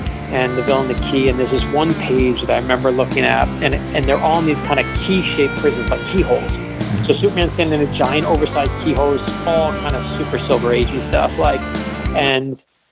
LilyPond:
<<
  \new Staff \with { instrumentName = "Tenor saxophone" } { \time 4/4 \key d \minor \tempo 4 = 97 r8 d'4 f'16 c'16 a8 a4 r8 | r2 r8 a8 d'16 g'16 a'8 | bes'2. r4 | r4 d'16 a16 f16 d'16 a16 f16 g4.~ |
g4. r4 f'16 d'16 c'16 d'16 g'16 d'16 | }
  \new Staff \with { instrumentName = "Overdriven electric guitar" } { \time 4/4 \key d \minor <d a d' f'>8 <d a d' f'>8 <d a d' f'>16 <a d' f'>16 <d a d' f'>16 <a d' f'>8 <a d' f'>16 <d a d' f'>8 <d a d' f'>16 <a d' f'>16 <c g c' e'>16 <g c' e'>16 | <c g c' e'>8 <c g c' e'>8 <c g c' e'>16 <g c' e'>16 <c g c' e'>16 <g c' e'>8 <g c' e'>16 <c g c' e'>8 <c g c' e'>16 <g c' e'>8 <g c' e'>16 | <bes, d f bes d'>8 <d f bes d'>8 <bes, d f bes d'>16 <f bes d'>16 <d f bes d'>16 <f bes d'>8 <f bes d'>16 <d f bes d'>8 <bes, d f bes d'>16 <f bes d'>8 <f bes d'>16 | <g, d g b d'>8 <d g b d'>8 <g, d g b d'>16 <g b d'>16 <d g b d'>16 <g b d'>8 <g b d'>16 <d g b d'>8 <g, d g b d'>16 <g b d'>8 <g b d'>16 |
<d f a d'>8 <d f a d'>8 <d f a d'>16 <f a d'>16 <d f a d'>16 <f a d'>8 <f a d'>16 <d f a d'>8 <d f a d'>16 <f a d'>16 <c g c' e'>16 <g c' e'>16 | }
  \new Staff \with { instrumentName = "Picked electric bass" } { \clef bass \time 4/4 \key d \minor d,8 d,8 d,8 d,8 d,8 d,8 d,8 c,8 | c,8 c,8 c,4 c,8 c,8 c,8 c,8 | bes,,8 bes,,8 bes,,8 bes,,8 bes,,8 bes,,8 bes,,8 a,,8 | g,,8 g,,8 g,,4 g,,8 g,,8 g,,8 cis,8 |
d,8 d,8 d,8 d,8 d,8 d,8 d,8 c,8 | }
  \new DrumStaff \with { instrumentName = "Drums" } \drummode { \time 4/4 <hho bd>4 <hho sn>8 bd8 <hho bd>8 bd8 <hho sn>8 bd8 | hho4 <hho sn>8 bd8 <hho bd>8 bd8 <hho sn>4 | <hho bd>4 <hho sn>8 bd8 <hho bd>8 bd8 <hho sn>4 | <hho bd>4 <hho sn>8 bd8 <hho bd>8 bd8 <hho sn>4 |
<hho bd>4 <hho sn>8 bd8 <hho bd>8 bd8 <hho sn>8 bd8 | }
>>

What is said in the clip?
and the villain the Key. And there's this one page that I remember looking at, and and they're all in these kind of key-shaped prisons, like keyholes. So Superman's standing in a giant, oversized keyholes, all kind of super silver agey stuff, like, and